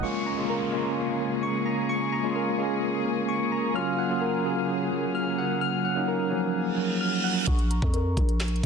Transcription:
0.02 string section C#3 G#3 A#3 G#4, tine electric piano G#3 A#3 C#4 F4, synth keys C#6, downlifter
0.26 synth keys A#5
0.37 tine electric piano G#3 A#3 C#4 F4
0.50 synth keys A#4
0.72 tine electric piano G#3 A#3 C#4 F4
1.20 synth keys A#3
1.43 synth keys C#6
1.66 synth keys A#5
1.89 synth keys C#6
2.12 synth keys A#5
2.23 tine electric piano G#3 A#3 C#4 F4
2.36 synth keys A#4
2.58 tine electric piano G#3 A#3 C#4 G#4
3.05 synth keys A#3
3.28 synth keys C#6
3.52 synth keys A#5
3.74 string section C#3, tine electric piano F#3 A#3 C#4 F4, synth keys F6
3.98 synth keys F#5
4.09 tine electric piano F#3 A#3 C#4 F4
4.21 synth keys A#4
4.44 tine electric piano F#3 A#3 C#4 G#4
4.92 synth keys F#3
5.15 synth keys F6
5.38 synth keys F#5
5.61 synth keys F6
5.85 synth keys F#5
5.95 tine electric piano F#3 A#3 C#4 D#4
6.08 synth keys A#4
6.30 tine electric piano F3 F#3 A#3 C#4
6.54 reverse cymbal
6.78 synth keys F#3
7.01 synth keys F6
7.24 synth keys F#5
7.47 808-style bass A#1, synth keys C#6, kick, closed hi-hat
7.59 closed hi-hat
7.70 synth keys A#5, closed hi-hat
7.82 808-style bass F2, kick
7.94 synth keys A#4, closed hi-hat
8.17 808-style bass A#1, kick, closed hi-hat
8.29 closed hi-hat
8.40 snare, clap, closed hi-hat
8.48 closed hi-hat
8.56 closed hi-hat

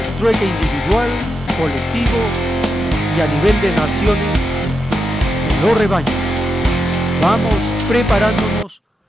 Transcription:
0.04 fingered electric bass F1, overdriven electric guitar F2 C3, ride
0.33 fingered electric bass G#1, overdriven electric guitar G#2 D#3 G#3, snare, ride
0.61 fingered electric bass F1, overdriven electric guitar F2 C3 F3, kick, ride
0.89 fingered electric bass G#1, overdriven electric guitar G#2 D#3 G#3, kick, ride
1.20 fingered electric bass F1, overdriven electric guitar F2 C3, ride
1.48 fingered electric bass F1, overdriven electric guitar F2 C3 F3, snare, ride
1.78 ride
2.06 fingered electric bass F1, overdriven electric guitar F2 C3 F3, kick, ride
2.34 ride
2.63 snare, ride
2.92 fingered electric bass G#1, overdriven electric guitar G#2 D#3 G#3, kick, ride
3.20 ride
3.48 fingered electric bass A#1, overdriven electric guitar A#2 F3 A#3, kick, ride
3.77 fingered electric bass F1, overdriven electric guitar F2 C3 F3, snare, ride
4.06 fingered electric bass D#2, overdriven electric guitar D#3 A#3 D#4, kick, ride
4.34 fingered electric bass F1, overdriven electric guitar F2 C3 F3, kick, ride
4.64 fingered electric bass F1, overdriven electric guitar F2 C3, ride
4.92 fingered electric bass G#1, overdriven electric guitar G#2 D#3 G#3, snare, ride
5.21 fingered electric bass F1, overdriven electric guitar F2 C3 F3, kick, ride
5.50 fingered electric bass G#1, overdriven electric guitar G#2 D#3 G#3, kick, ride
5.78 fingered electric bass F1, overdriven electric guitar F2 C3, ride
6.06 fingered electric bass F1, overdriven electric guitar F2 C3 F3, snare, ride
6.36 ride
6.65 fingered electric bass F1, overdriven electric guitar F2 C3 F3, kick, ride
6.93 ride
7.22 snare, ride
7.51 fingered electric bass G#1, overdriven electric guitar G#2 D#3 G#3, kick, ride
7.80 ride
8.09 fingered electric bass A#1, overdriven electric guitar A#2 F3 A#3, kick, ride
8.38 fingered electric bass F1, overdriven electric guitar F2 C3 F3, snare, ride

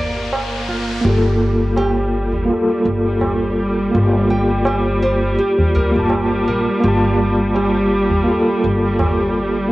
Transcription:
Already playing: upright bass G1, tine electric piano A#3 F4 A4, string section A#3, nylon-string guitar D5, riser
0.33 tabla na
0.68 nylon-string guitar F4
1.01 upright bass G1, string section G3, tine electric piano A#3, nylon-string guitar G4
1.05 tine electric piano F4 A4
1.76 nylon-string guitar G4, tabla na
2.32 tabla ge
2.45 tine electric piano A#3
2.49 tine electric piano F4 A4
2.85 upright bass G1
3.20 tabla na, tabla ge
3.91 upright bass G1, tine electric piano A#3 F4
3.98 tine electric piano G4
4.30 nylon-string guitar G5
4.65 nylon-string guitar G4, tabla na
5.03 nylon-string guitar C5
5.39 nylon-string guitar G4
5.59 tabla ge
5.75 upright bass D2, nylon-string guitar A#4
5.92 tine electric piano A#3 F4, tabla ge
5.96 upright bass G1, tine electric piano A5
6.10 tabla na
6.48 upright bass A#1, nylon-string guitar A#4
6.80 upright bass G1, tine electric piano A#3, nylon-string guitar G4
6.84 tine electric piano F4 A5
7.55 nylon-string guitar G4, tabla na
8.10 tabla ge
8.24 tine electric piano A#3 F4
8.32 tine electric piano A4
8.64 upright bass G1
8.99 tabla na, tabla ge

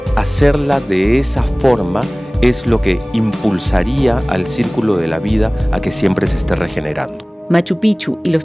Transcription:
Already playing: vibraphone B4, string section B4 E5 G5 D6
0.06 fingered electric bass F#1, kick, closed hi-hat
0.38 kick, shaker
0.71 snare, closed hi-hat
1.04 fingered electric bass A#1, closed hi-hat, shaker
1.34 fingered electric bass B1, tine electric piano D3 F#3 A3, vibraphone A4, string section B4 F#5 A5 D6, kick, closed hi-hat
1.39 tine electric piano C#4
1.69 closed hi-hat, shaker
1.89 vibraphone B4
2.02 snare, closed hi-hat
2.34 vibraphone B4, kick, shaker
2.67 fingered electric bass A1, kick, closed hi-hat
3.00 shaker
3.32 snare, closed hi-hat
3.65 fingered electric bass A#1, kick, shaker
3.95 fingered electric bass B1, tine electric piano C#3 F#3 A3, vibraphone A4, closed hi-hat
4.00 tine electric piano D3 B3
4.19 snare
4.30 closed hi-hat, shaker
4.49 vibraphone B4
4.62 snare, closed hi-hat
4.94 vibraphone B4, shaker
5.28 fingered electric bass A1, kick, closed hi-hat
5.60 tine electric piano C#3 F#3 A3 C#4, kick, shaker
5.66 tine electric piano D3
6.26 fingered electric bass B1, string section B2 B3 A4 B4, tine electric piano D3 F#3 A3 C#4, vibraphone B4, kick, snare

